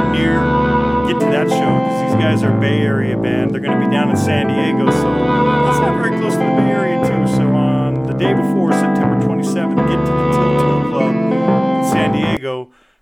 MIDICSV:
0, 0, Header, 1, 4, 480
1, 0, Start_track
1, 0, Tempo, 612245
1, 1903, Time_signature, 4, 2, 24, 8
1, 9696, End_track
2, 0, Start_track
2, 0, Title_t, "Tenor saxophone"
2, 0, Program_c, 0, 66
2, 0, Note_on_c, 0, 59, 106
2, 911, Note_off_c, 0, 59, 0
2, 941, Note_on_c, 0, 57, 86
2, 1158, Note_off_c, 0, 57, 0
2, 1186, Note_on_c, 0, 60, 92
2, 1873, Note_off_c, 0, 60, 0
2, 3819, Note_on_c, 0, 59, 117
2, 4749, Note_off_c, 0, 59, 0
2, 4790, Note_on_c, 0, 57, 86
2, 5003, Note_off_c, 0, 57, 0
2, 5020, Note_on_c, 0, 60, 96
2, 5710, Note_off_c, 0, 60, 0
2, 7663, Note_on_c, 0, 59, 108
2, 8591, Note_off_c, 0, 59, 0
2, 8624, Note_on_c, 0, 57, 85
2, 8840, Note_off_c, 0, 57, 0
2, 8868, Note_on_c, 0, 60, 91
2, 9554, Note_off_c, 0, 60, 0
2, 9696, End_track
3, 0, Start_track
3, 0, Title_t, "Tine electric piano"
3, 0, Program_c, 1, 4
3, 0, Note_on_c, 1, 48, 73
3, 0, Note_on_c, 1, 50, 77
3, 0, Note_on_c, 1, 53, 73
3, 0, Note_on_c, 1, 57, 71
3, 0, Note_on_c, 1, 60, 60
3, 0, Note_on_c, 1, 64, 86
3, 102, Note_off_c, 1, 60, 0
3, 138, Control_c, 1, 64, 127
3, 628, Note_off_c, 1, 50, 0
3, 630, Note_off_c, 1, 53, 0
3, 632, Note_off_c, 1, 57, 0
3, 634, Note_off_c, 1, 48, 0
3, 637, Note_off_c, 1, 64, 0
3, 929, Note_on_c, 1, 50, 78
3, 932, Note_on_c, 1, 53, 73
3, 937, Note_on_c, 1, 57, 69
3, 942, Note_on_c, 1, 60, 65
3, 946, Note_on_c, 1, 62, 67
3, 997, Note_on_c, 1, 64, 88
3, 1001, Note_off_c, 1, 62, 0
3, 1583, Note_off_c, 1, 50, 0
3, 1585, Note_off_c, 1, 53, 0
3, 1587, Note_off_c, 1, 57, 0
3, 1589, Note_off_c, 1, 60, 0
3, 1617, Note_off_c, 1, 64, 0
3, 1642, Note_on_c, 1, 48, 82
3, 1646, Note_on_c, 1, 55, 70
3, 1649, Note_on_c, 1, 57, 70
3, 1654, Note_on_c, 1, 71, 71
3, 1659, Note_on_c, 1, 62, 67
3, 1673, Control_c, 1, 64, 0
3, 1710, Note_on_c, 1, 64, 86
3, 1718, Note_off_c, 1, 62, 0
3, 1812, Control_c, 1, 64, 127
3, 2426, Note_off_c, 1, 48, 0
3, 2427, Note_off_c, 1, 55, 0
3, 2429, Note_off_c, 1, 57, 0
3, 2432, Note_off_c, 1, 71, 0
3, 2460, Note_off_c, 1, 64, 0
3, 2872, Note_on_c, 1, 47, 77
3, 2875, Note_on_c, 1, 55, 82
3, 2880, Note_on_c, 1, 57, 87
3, 2884, Note_on_c, 1, 59, 90
3, 2887, Note_on_c, 1, 64, 101
3, 2922, Note_on_c, 1, 48, 92
3, 2924, Note_off_c, 1, 47, 0
3, 3097, Note_on_c, 1, 81, 76
3, 3224, Note_off_c, 1, 81, 0
3, 3226, Note_on_c, 1, 79, 75
3, 3330, Note_off_c, 1, 79, 0
3, 3345, Note_on_c, 1, 69, 65
3, 3346, Note_on_c, 1, 79, 76
3, 3351, Note_off_c, 1, 57, 0
3, 3353, Note_off_c, 1, 59, 0
3, 3355, Note_off_c, 1, 64, 0
3, 3468, Note_off_c, 1, 79, 0
3, 3471, Note_off_c, 1, 69, 0
3, 3483, Note_on_c, 1, 67, 70
3, 3484, Note_on_c, 1, 76, 68
3, 3488, Note_on_c, 1, 64, 61
3, 3516, Note_off_c, 1, 55, 0
3, 3540, Note_off_c, 1, 48, 0
3, 3578, Note_off_c, 1, 64, 0
3, 3580, Note_off_c, 1, 76, 0
3, 3581, Note_off_c, 1, 67, 0
3, 3587, Note_on_c, 1, 64, 73
3, 3587, Note_on_c, 1, 72, 64
3, 3592, Note_on_c, 1, 60, 64
3, 3705, Note_off_c, 1, 60, 0
3, 3712, Note_off_c, 1, 64, 0
3, 3714, Note_on_c, 1, 60, 63
3, 3719, Note_on_c, 1, 57, 54
3, 3808, Note_off_c, 1, 72, 0
3, 3820, Note_off_c, 1, 57, 0
3, 3820, Note_on_c, 1, 50, 78
3, 3825, Note_on_c, 1, 53, 69
3, 3830, Note_on_c, 1, 57, 70
3, 3832, Control_c, 1, 64, 0
3, 3833, Note_on_c, 1, 48, 70
3, 3838, Note_on_c, 1, 64, 84
3, 3943, Note_off_c, 1, 60, 0
3, 3974, Control_c, 1, 64, 127
3, 4300, Note_off_c, 1, 50, 0
3, 4303, Note_off_c, 1, 53, 0
3, 4305, Note_off_c, 1, 57, 0
3, 4307, Note_off_c, 1, 48, 0
3, 4309, Note_off_c, 1, 64, 0
3, 4547, Note_on_c, 1, 50, 90
3, 4551, Note_on_c, 1, 53, 85
3, 4556, Note_on_c, 1, 57, 83
3, 4560, Note_on_c, 1, 48, 79
3, 4565, Note_on_c, 1, 64, 105
3, 4784, Note_off_c, 1, 50, 0
3, 4786, Note_off_c, 1, 53, 0
3, 4789, Note_off_c, 1, 57, 0
3, 4791, Note_off_c, 1, 48, 0
3, 4793, Note_off_c, 1, 64, 0
3, 4917, Note_on_c, 1, 50, 79
3, 4921, Note_on_c, 1, 53, 70
3, 4925, Note_on_c, 1, 57, 68
3, 4929, Note_on_c, 1, 60, 74
3, 4934, Note_on_c, 1, 64, 81
3, 5466, Note_off_c, 1, 50, 0
3, 5468, Note_off_c, 1, 53, 0
3, 5470, Note_off_c, 1, 57, 0
3, 5472, Note_off_c, 1, 60, 0
3, 5474, Note_off_c, 1, 64, 0
3, 5502, Note_on_c, 1, 50, 79
3, 5507, Note_on_c, 1, 55, 71
3, 5512, Note_on_c, 1, 71, 79
3, 5514, Control_c, 1, 64, 0
3, 5516, Note_on_c, 1, 60, 76
3, 5521, Note_on_c, 1, 62, 63
3, 5568, Note_off_c, 1, 62, 0
3, 5571, Note_on_c, 1, 64, 89
3, 5673, Control_c, 1, 64, 127
3, 6276, Note_off_c, 1, 50, 0
3, 6278, Note_off_c, 1, 55, 0
3, 6281, Note_off_c, 1, 71, 0
3, 6283, Note_off_c, 1, 60, 0
3, 6310, Note_off_c, 1, 64, 0
3, 6449, Note_on_c, 1, 50, 97
3, 6454, Note_on_c, 1, 55, 87
3, 6459, Note_on_c, 1, 59, 83
3, 6463, Note_on_c, 1, 60, 85
3, 6467, Note_on_c, 1, 64, 98
3, 6695, Note_off_c, 1, 50, 0
3, 6698, Note_off_c, 1, 55, 0
3, 6700, Note_off_c, 1, 59, 0
3, 6702, Note_off_c, 1, 60, 0
3, 6704, Note_off_c, 1, 64, 0
3, 6815, Note_on_c, 1, 50, 93
3, 6819, Note_on_c, 1, 55, 86
3, 6823, Note_on_c, 1, 59, 89
3, 6828, Note_on_c, 1, 60, 89
3, 6832, Note_on_c, 1, 64, 104
3, 7176, Note_off_c, 1, 59, 0
3, 7177, Note_on_c, 1, 69, 65
3, 7179, Note_off_c, 1, 60, 0
3, 7181, Note_off_c, 1, 64, 0
3, 7375, Note_off_c, 1, 50, 0
3, 7377, Note_off_c, 1, 55, 0
3, 7408, Note_off_c, 1, 69, 0
3, 7420, Note_on_c, 1, 67, 72
3, 7426, Note_on_c, 1, 64, 59
3, 7548, Note_off_c, 1, 67, 0
3, 7551, Note_off_c, 1, 64, 0
3, 7563, Note_on_c, 1, 64, 68
3, 7568, Note_on_c, 1, 60, 58
3, 7660, Note_on_c, 1, 50, 79
3, 7665, Note_on_c, 1, 53, 75
3, 7667, Note_off_c, 1, 64, 0
3, 7669, Note_on_c, 1, 57, 70
3, 7672, Control_c, 1, 64, 0
3, 7673, Note_on_c, 1, 48, 73
3, 7676, Note_on_c, 1, 64, 84
3, 7790, Note_off_c, 1, 60, 0
3, 7830, Control_c, 1, 64, 127
3, 8308, Note_off_c, 1, 50, 0
3, 8311, Note_off_c, 1, 53, 0
3, 8313, Note_off_c, 1, 57, 0
3, 8315, Note_off_c, 1, 48, 0
3, 8317, Note_off_c, 1, 64, 0
3, 8609, Note_on_c, 1, 50, 78
3, 8613, Note_on_c, 1, 53, 73
3, 8617, Note_on_c, 1, 57, 70
3, 8623, Note_on_c, 1, 60, 68
3, 8626, Note_on_c, 1, 62, 67
3, 8677, Note_on_c, 1, 64, 88
3, 8681, Note_off_c, 1, 62, 0
3, 9263, Note_off_c, 1, 50, 0
3, 9265, Note_off_c, 1, 53, 0
3, 9267, Note_off_c, 1, 57, 0
3, 9270, Note_off_c, 1, 60, 0
3, 9297, Note_off_c, 1, 64, 0
3, 9322, Note_on_c, 1, 48, 81
3, 9326, Note_on_c, 1, 55, 68
3, 9331, Note_on_c, 1, 57, 69
3, 9336, Note_on_c, 1, 71, 73
3, 9339, Note_on_c, 1, 62, 69
3, 9354, Control_c, 1, 64, 0
3, 9391, Note_on_c, 1, 64, 87
3, 9397, Note_off_c, 1, 62, 0
3, 9483, Control_c, 1, 64, 127
3, 9696, Note_off_c, 1, 48, 0
3, 9696, Note_off_c, 1, 55, 0
3, 9696, Note_off_c, 1, 57, 0
3, 9696, Note_off_c, 1, 64, 0
3, 9696, Note_off_c, 1, 71, 0
3, 9696, End_track
4, 0, Start_track
4, 0, Title_t, "Analog synth bass"
4, 0, Program_c, 2, 38
4, 0, Note_on_c, 2, 38, 107
4, 806, Note_off_c, 2, 38, 0
4, 1318, Note_on_c, 2, 36, 92
4, 1403, Note_off_c, 2, 36, 0
4, 1664, Note_on_c, 2, 33, 104
4, 1857, Note_off_c, 2, 33, 0
4, 1904, Note_on_c, 2, 33, 112
4, 2725, Note_off_c, 2, 33, 0
4, 3238, Note_on_c, 2, 31, 88
4, 3430, Note_off_c, 2, 31, 0
4, 3825, Note_on_c, 2, 38, 108
4, 4646, Note_off_c, 2, 38, 0
4, 5159, Note_on_c, 2, 36, 92
4, 5244, Note_off_c, 2, 36, 0
4, 5505, Note_on_c, 2, 36, 105
4, 5697, Note_off_c, 2, 36, 0
4, 5745, Note_on_c, 2, 36, 103
4, 6566, Note_off_c, 2, 36, 0
4, 7080, Note_on_c, 2, 35, 95
4, 7271, Note_off_c, 2, 35, 0
4, 7664, Note_on_c, 2, 38, 108
4, 8485, Note_off_c, 2, 38, 0
4, 8999, Note_on_c, 2, 36, 97
4, 9084, Note_off_c, 2, 36, 0
4, 9345, Note_on_c, 2, 33, 104
4, 9537, Note_off_c, 2, 33, 0
4, 9586, Note_on_c, 2, 33, 109
4, 9696, Note_off_c, 2, 33, 0
4, 9696, End_track
0, 0, End_of_file